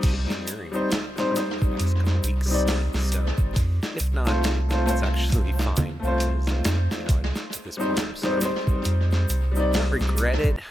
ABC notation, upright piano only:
X:1
M:4/4
L:1/16
Q:"Swing 16ths" 1/4=68
K:Cdor
V:1 name="Upright piano"
[G,CEd]2 z [G,CEc] z [G,CEc] [G,CEc]4- [G,CEc] [G,CEd]4- [G,CEd] | z3 [A,CFc]2 [A,CFc] [A,CFc] z4 [A,CFc]4- [A,CFc] | z3 [G,CEc] z [G,CEc] [G,CEc]4- [G,CEc] [G,CEd]4- [G,CEd] |]